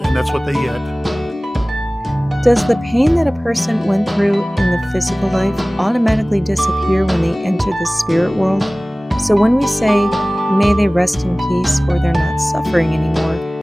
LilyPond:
<<
  \new Staff \with { instrumentName = "Mandolin" } { \time 3/4 \key d \major \tempo 4 = 119 a''8 fis''8 b''16 fis''4. b''16~ | b''16 a''4~ a''16 fis''4.~ | fis''8 r2 b''8 | a''8 fis''4 e''4 r8 |
r4 d'''2 | b''16 a''16 d'''8 r2 | <g'' b''>8 <g'' b''>8 <g'' b''>8 <a'' d'''>8 <a'' d'''>8 <a'' d'''>8 | d'''8 r4 b''8 g''8 fis''8 |
a''2. | }
  \new Staff \with { instrumentName = "Steel-string acoustic guitar" } { \time 3/4 \key d \major << { r4 <d a d' fis'>4 <d a d' fis'>8 <d' fis'>8 | r2. | r4 <e g b e'>8 <b e'>8 <e g b e'>4 | r4 <e g b e'>4 <e g b e'>8 <b e'>8 |
r4 <d a d' fis'>8 <d' fis'>8 <d a d' fis'>8 <d' fis'>8 | r4 <d a d' fis'>4 <d a d' fis'>4 | r4 <d g b g'>8 <b g'>8 <d g b g'>4 | r2. |
r4 <d a d' fis'>4 <d a d' fis'>4 | } \\ { d2 r4 | a,4 g,4 fis,4 | e,2 r4 | b,2 r4 |
d2 r4 | a,2 r4 | g,2 r4 | d4 b,4 cis4 |
d2 r4 | } >> }
  \new Staff \with { instrumentName = "Upright bass" } { \clef bass \time 3/4 \key d \major d,2. | a,,4 cis,4 d,4 | e,2. | b,,2. |
d,2. | a,,2. | g,,2. | d,4 b,,4 cis,4 |
d,2. | }
  \new DrumStaff \with { instrumentName = "Drums" } \drummode { \time 3/4 <hh bd>4 hh4 <hh sn>4 | <hh bd>4 hh4 <hh sn>4 | <hh bd>4 hh4 <hh sn>4 | <hh bd>4 hh4 <hh sn>4 |
<hh bd>4 hh4 <hh sn>4 | <hh bd>4 hh4 <hh sn>4 | <hh bd>4 hh4 <hh sn>4 | <hh bd>4 hh4 <hh sn>4 |
<hh bd>4 hh4 <hh sn>4 | }
>>